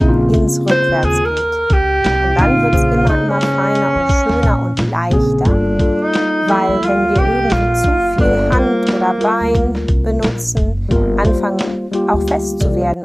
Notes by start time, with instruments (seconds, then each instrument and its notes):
Already playing: tenor saxophone D#4
0.00 upright bass A#1, tine electric piano C#3 A#3 C4 E4, kick, closed hi-hat
0.08 tine electric piano F4
0.34 kick, closed hi-hat
0.68 tenor saxophone C5, snare, closed hi-hat
0.88 muted upright bass stroke
1.03 upright bass D#2, tenor saxophone G#4, closed hi-hat
1.25 tenor saxophone A#4
1.37 closed hi-hat
1.70 upright bass C#2, tenor saxophone G4, kick, closed hi-hat
2.05 upright bass C2, snare, closed hi-hat
2.37 upright bass A1, tine electric piano C#3 A#3 C4 D#4, kick, closed hi-hat
2.42 tenor saxophone F4
2.72 upright bass A#1, tine electric piano C#3 A#3 G#4 C5, kick, closed hi-hat
3.07 tenor saxophone D#4, kick, closed hi-hat
3.29 tenor saxophone C#4
3.41 snare, closed hi-hat
3.75 closed hi-hat
3.95 upright bass F2
4.09 kick, closed hi-hat
4.29 upright bass D#2, snare
4.43 upright bass A#2, kick, closed hi-hat
4.77 upright bass A#2, snare, closed hi-hat
5.10 upright bass A#1, tine electric piano C#3 A#3 C4 G#4, kick, closed hi-hat
5.44 upright bass G1, tine electric piano G3 A#3 F4 A4, kick, closed hi-hat
5.49 tenor saxophone D4
5.78 tine electric piano G3 A#3 F4 A4, kick, closed hi-hat
6.03 tenor saxophone D#4
6.13 snare, closed hi-hat
6.46 tine electric piano F3 G3 A3 A4, closed hi-hat
6.51 tine electric piano A#3, tenor saxophone E4
6.68 upright bass D2
6.83 tenor saxophone F4, closed hi-hat
7.15 upright bass C2, tenor saxophone G4, kick, closed hi-hat
7.50 upright bass A#1, tenor saxophone F4, snare, closed hi-hat
7.84 upright bass F#1, kick, closed hi-hat
8.16 upright bass G1, tine electric piano G3 A#3 F4 A4, kick, closed hi-hat
8.20 tenor saxophone D4
8.50 tine electric piano G3 A#3 F4 C5, kick, closed hi-hat
8.55 tenor saxophone A#3
8.87 snare, closed hi-hat
9.18 tine electric piano G3 A#3 F4 A#4, closed hi-hat
9.41 upright bass D2
9.55 kick, closed hi-hat
9.75 snare
9.88 upright bass C2, kick, closed hi-hat
10.23 upright bass A#1, snare, closed hi-hat
10.57 upright bass F#1, kick, closed hi-hat
10.89 upright bass G1, tine electric piano G3 A#3 F4 A#4, kick, closed hi-hat
11.23 tine electric piano G3 A#3 F4 C5, kick, closed hi-hat
11.59 snare, closed hi-hat
11.92 tine electric piano G3 A#3 F4 G4, closed hi-hat
12.13 upright bass D2
12.28 closed hi-hat
12.61 upright bass C2, tine electric piano A4 D5, kick, closed hi-hat
12.81 tine electric piano C5 F5